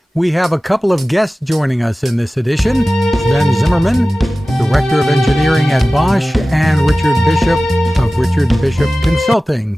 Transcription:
0.44 closed hi-hat medium
0.98 closed hi-hat medium
1.52 closed hi-hat medium
2.06 closed hi-hat medium
2.59 2.79 G1 medium
2.59 4.18 A#4 medium
2.59 4.17 A#5 medium
2.59 kick loud
2.59 closed hi-hat medium
2.59 muted conga soft
2.75 closed hi-hat soft
2.86 3.06 G2 loud
2.86 closed hi-hat medium
3.02 closed hi-hat soft
3.13 3.33 G1 medium
3.13 kick medium
3.13 snare loud
3.13 high conga medium
3.27 closed hi-hat soft
3.40 3.60 G2 medium
3.40 closed hi-hat medium
3.55 closed hi-hat soft
3.66 3.78 G1 medium
3.66 kick medium
3.66 closed hi-hat medium
3.66 muted conga medium
3.82 3.96 G1 medium
3.82 closed hi-hat soft
3.94 4.14 G2 medium
3.94 closed hi-hat medium
3.94 muted conga soft
4.10 closed hi-hat soft
4.21 4.41 G1 medium
4.21 kick loud
4.21 snare loud
4.21 high conga medium
4.36 closed hi-hat soft
4.47 4.88 C3 medium
4.47 6.32 G4 medium
4.47 6.32 G5 loud
4.47 open hi-hat soft
4.47 high conga medium
4.62 closed hi-hat soft
4.74 kick loud
4.74 closed hi-hat medium
4.74 muted conga soft
4.89 closed hi-hat soft
5.01 5.22 C3 loud
5.01 closed hi-hat medium
5.16 closed hi-hat soft
5.27 5.48 C2 medium
5.27 kick loud
5.27 snare loud
5.27 high conga medium
5.42 closed hi-hat soft
5.55 5.76 C3 medium
5.55 closed hi-hat medium
5.69 snare soft
5.69 closed hi-hat soft
5.79 5.93 C2 loud
5.79 kick loud
5.79 closed hi-hat medium
5.79 muted conga medium
5.96 6.11 C2 medium
5.96 closed hi-hat soft
6.08 6.29 C3 medium
6.08 closed hi-hat medium
6.23 closed hi-hat soft
6.35 6.55 C2 loud
6.35 kick loud
6.35 snare loud
6.35 high conga medium
6.49 closed hi-hat soft
6.62 7.03 F2 medium
6.62 8.47 A#4 medium
6.62 8.47 A#5 medium
6.62 open hi-hat medium
6.62 high conga medium
6.77 closed hi-hat soft
6.88 kick loud
6.88 closed hi-hat medium
6.88 muted conga soft
7.03 closed hi-hat soft
7.15 7.37 F2 loud
7.15 closed hi-hat medium
7.31 closed hi-hat soft
7.42 7.63 F1 medium
7.42 kick medium
7.42 snare loud
7.42 high conga medium
7.57 closed hi-hat soft
7.70 7.90 F2 medium
7.70 closed hi-hat medium
7.85 snare soft
7.85 closed hi-hat soft
7.95 8.08 F1 loud
7.95 kick loud
7.95 closed hi-hat medium
7.95 muted conga medium
8.12 8.21 F1 medium
8.12 closed hi-hat soft
8.24 8.44 F2 loud
8.24 closed hi-hat medium
8.24 muted conga soft
8.39 closed hi-hat soft
8.50 8.79 F1 loud
8.50 kick loud
8.50 snare loud
8.50 high conga medium
8.66 closed hi-hat soft
8.78 9.17 D2 medium
8.78 9.34 C5 medium
8.78 9.34 C6 loud
8.78 open hi-hat medium
8.78 high conga medium
8.93 closed hi-hat soft
9.04 kick loud
9.04 closed hi-hat medium
9.04 muted conga soft
9.20 closed hi-hat soft

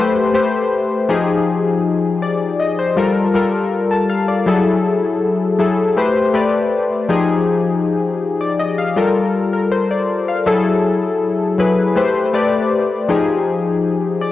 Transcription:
0.00 0.26 A3 medium
0.00 0.26 G4 medium
0.00 0.27 B4 medium
0.00 0.27 C5 medium
0.00 0.13 E5 medium
0.34 1.09 A3 medium
0.34 1.08 G4 medium
0.34 1.09 B4 medium
0.34 1.09 C5 medium
1.09 2.29 F3 medium
1.09 2.29 D#4 medium
1.09 2.29 G4 medium
1.09 2.29 G#4 medium
2.22 2.57 D5 medium
2.60 2.77 D#5 medium
2.79 3.14 C5 medium
2.96 3.26 G3 medium
2.96 3.26 F4 medium
2.96 3.27 A4 medium
2.96 3.27 A#4 medium
3.34 4.46 G3 medium
3.34 4.47 F4 medium
3.34 4.47 A4 medium
3.34 4.47 A#4 medium
3.91 4.08 A5 medium
4.09 4.27 F5 medium
4.28 4.63 D5 medium
4.46 5.36 F#3 medium
4.46 5.37 E4 medium
4.46 5.37 G#4 medium
4.46 5.37 A4 medium
5.59 5.89 F#3 medium
5.59 5.89 E4 medium
5.59 5.89 G#4 medium
5.59 5.89 A4 medium
5.97 6.26 A3 medium
5.97 6.27 G4 medium
5.97 6.27 B4 medium
5.97 6.27 C5 medium
6.34 7.09 A3 medium
6.34 7.09 G4 medium
6.34 7.09 B4 medium
6.34 7.09 D5 medium
7.09 8.29 F3 medium
7.09 8.29 D#4 medium
7.09 8.29 G4 medium
7.09 8.29 G#4 medium
8.41 8.58 D5 medium
8.59 8.77 D#5 medium
8.78 9.13 F5 medium
8.96 9.26 G3 medium
8.96 9.26 F4 medium
8.96 9.27 A4 medium
8.96 9.27 A#4 medium
9.53 9.71 A#4 medium
9.72 9.89 C5 medium
9.91 10.26 D5 medium
10.28 10.64 F5 medium
10.46 11.36 F#3 medium
10.46 11.36 E4 medium
10.46 11.37 G#4 medium
10.46 11.37 A4 loud
11.58 11.88 F#3 medium
11.58 11.89 E4 medium
11.58 11.89 G#4 medium
11.58 11.89 B4 medium
11.96 12.26 A3 medium
11.96 12.26 G4 medium
11.96 12.26 B4 medium
11.96 12.27 C5 medium
12.33 13.08 A3 medium
12.33 13.08 G4 medium
12.33 13.09 B4 medium
12.33 13.09 D5 medium
13.08 14.29 F3 medium
13.08 14.29 D#4 medium
13.08 14.29 G4 medium
13.08 14.29 G#4 medium
14.21 14.32 D5 medium

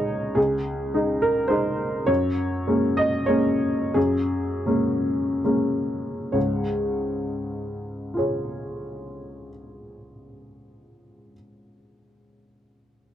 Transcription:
0.00 0.36 C#2 soft
0.00 0.40 G#3 soft
0.00 0.40 D#4 soft
0.00 0.39 C#5 medium
0.00 0.40 D#5 medium
0.35 0.92 C#2 soft
0.35 0.93 G#4 soft
0.94 1.47 G#3 soft
0.94 1.47 D#4 soft
1.22 1.51 A#4 medium
1.48 2.04 G#3 soft
1.48 2.04 D#4 soft
1.48 2.07 C5 medium
2.06 2.66 F#2 soft
2.06 2.98 C#5 medium
2.67 3.26 G#3 soft
2.67 3.26 A#3 soft
2.67 3.26 C#4 soft
2.97 3.29 D#5 medium
3.26 3.90 G#3 soft
3.26 3.90 A#3 soft
3.26 3.91 C#4 soft
3.26 3.94 C#5 medium
3.94 4.64 F#2 soft
3.94 4.65 G#4 medium
4.66 5.41 G#3 soft
4.66 5.41 A#3 soft
4.66 5.41 C#4 soft
5.44 6.31 G#3 soft
5.44 6.31 A#3 soft
5.44 6.31 C#4 soft
6.32 9.50 C#2 soft
6.32 9.51 G#2 soft
6.32 8.17 C#5 soft
8.14 11.30 F4 soft
8.14 11.33 G#4 soft
8.18 11.35 C#5 soft

